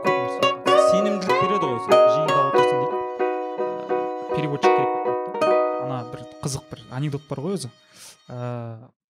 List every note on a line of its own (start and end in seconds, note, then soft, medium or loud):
0.04 0.39 C#4 medium
0.04 0.39 F#4 medium
0.04 0.39 B4 medium
0.04 0.38 B4 medium
0.04 0.38 C#5 medium
0.39 0.65 C#4 soft
0.39 0.65 F#4 soft
0.39 0.65 C#5 medium
0.39 0.49 C#5 loud
0.66 1.00 C#4 medium
0.66 1.00 F#4 medium
0.66 1.00 B4 medium
0.66 1.00 C#5 medium
0.66 1.14 D#5 medium
1.01 1.27 C#4 soft
1.01 1.27 F#4 soft
1.01 1.27 C#5 medium
1.14 1.29 C#5 medium
1.27 1.62 C#4 medium
1.27 1.62 F#4 medium
1.27 1.62 G#4 medium
1.27 1.61 A#4 medium
1.27 1.92 C#5 medium
1.62 1.88 C#4 soft
1.62 1.89 F#4 medium
1.62 1.88 A#4 medium
1.88 2.25 C#4 medium
1.88 2.25 F#4 medium
1.88 2.25 G#4 medium
1.88 2.24 A#4 medium
1.88 2.24 D#5 medium
2.26 2.53 C#4 soft
2.26 2.53 F#4 soft
2.26 2.53 A#4 medium
2.26 2.55 C#5 medium
2.53 2.90 D#4 medium
2.53 2.91 F#4 medium
2.53 2.89 B4 medium
2.58 4.60 B4 medium
2.90 3.18 D#4 soft
2.90 3.18 F#4 soft
2.90 3.19 B4 medium
3.19 3.59 D#4 medium
3.19 3.57 F#4 medium
3.19 3.57 B4 medium
3.58 3.88 D#4 medium
3.58 3.89 F#4 medium
3.58 3.88 B4 medium
3.89 4.30 D#4 medium
3.89 4.30 F#4 medium
3.89 4.28 B4 medium
4.29 4.62 D#4 soft
4.29 4.62 F#4 medium
4.29 4.61 B4 medium
4.63 5.06 D#4 loud
4.63 5.05 F#4 loud
4.63 5.06 A#4 loud
4.63 5.04 B4 loud
5.05 5.40 D#4 medium
5.05 5.40 F#4 medium
5.05 5.34 B4 medium
5.34 8.53 A#4 medium
5.41 8.53 D#4 medium
5.41 8.53 D#5 medium
5.46 8.53 F#4 medium
5.50 8.53 B4 medium